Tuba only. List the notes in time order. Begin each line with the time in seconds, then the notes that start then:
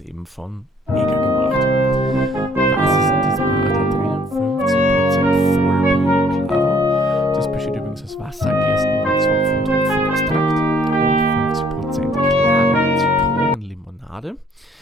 0.89 D#2
1.51 C2
2.14 C2
2.34 G#1
2.55 C2
2.77 G1
3.38 G1
4.61 F#2
6.49 C#2
8.41 G#1
10.29 D#2
12.13 F#1